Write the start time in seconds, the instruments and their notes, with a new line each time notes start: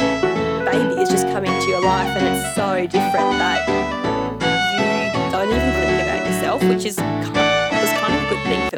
Already playing: upright bass A1, violin E5
0.00 steel-string acoustic guitar C#3 E3 A3 C#4 A4
0.23 upright piano E3 A3 C#4 E4 A4, electric slide guitar F#4
0.35 upright bass E1, steel-string acoustic guitar C#3 E3 A3 C#4 A4, electric slide guitar A4
0.60 electric slide guitar B4
0.72 steel-string acoustic guitar C#3 E3 A3 C#4 A4
0.97 electric slide guitar F#4
1.09 upright bass F#1, steel-string acoustic guitar C#3 F#3 A#3 C#4 F#4
1.46 steel-string acoustic guitar C#3 F#3 A#3 C#4 F#4, violin C#6
1.82 upright bass C#2, steel-string acoustic guitar C#3 F#3 A#3 C#4 F#4, violin A#5
2.06 violin F#5
2.19 steel-string acoustic guitar C#3 F#3 A#3 C#4 F#4
2.44 violin E5
2.56 upright bass G1, steel-string acoustic guitar D3 G3 B3 D4 G4
2.93 steel-string acoustic guitar D3 G3 B3 D4 G4, violin G5
3.17 upright piano G3 B3 D4 G4 B4
3.31 upright bass D2, steel-string acoustic guitar D3 G3 B3 D4 G4, violin F#5
3.55 violin E5
3.67 steel-string acoustic guitar D3 G3 B3 D4 G4, upright piano G3 B3 D4 G4 B4
3.91 violin D5
4.03 upright bass A1, steel-string acoustic guitar B2 E3 A3 C#4 A4, upright piano A3 B3 C#4 E4 A4
4.40 steel-string acoustic guitar B2 E3 A3 C#4 A4, violin F#5
4.77 upright bass E1, steel-string acoustic guitar B2 E3 A3 C#4 A4, violin E5
5.13 steel-string acoustic guitar B2 E3 A3 C#4 A4, violin C#5
5.39 violin B4
5.50 upright bass D2, steel-string acoustic guitar D3 F#3 A3 E4 F#4, violin E5
5.74 upright piano F#3 A3 D4 E4 F#4
5.88 steel-string acoustic guitar D3 F#3 A3 E4 F#4
6.12 upright piano F#3 A3 D4 E4 F#4
6.24 upright bass A1, steel-string acoustic guitar D3 F#3 A3 E4 F#4
6.60 steel-string acoustic guitar D3 F#3 A3 E4 F#4
6.97 upright bass A1, steel-string acoustic guitar D3 A3 D4 E4 A4, upright piano E3 A3 D4 E4 A4
7.34 upright bass A1, steel-string acoustic guitar D3 A3 D4 E4 A4, fiddle D5, violin F#5
7.71 upright bass B1, steel-string acoustic guitar D3 A3 D4 E4 A4, fiddle A4, violin E5
7.95 fiddle A4, violin D5
8.08 upright bass C#2, steel-string acoustic guitar D3 A3 D4 E4 A4
8.33 fiddle A4, violin C#5
8.45 upright bass D2, steel-string acoustic guitar D3 F#3 A3 C#4 F#4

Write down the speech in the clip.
baby is just coming into your life, and it's so different that you don't even think about yourself, which is was kind of a good thing for me.